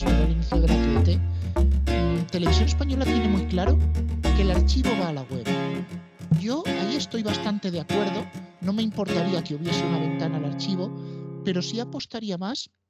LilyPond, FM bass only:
\new Staff \with { instrumentName = "FM bass" } { \clef bass \time 4/4 \key des \major \tempo 4 = 100 bes,,8. bes,,8. f,4 des,4 r8 | ees,2 ees,4 c,8 des,8 | r1 | r1 |
r1 | }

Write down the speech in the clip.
estuvo al inicio de la TDT, mmm, Televisión Española tiene muy claro que el archivo va a la web. Yo ahí estoy bastante de acuerdo, no me importaría que hubiese una ventana al archivo, pero sí apostaría más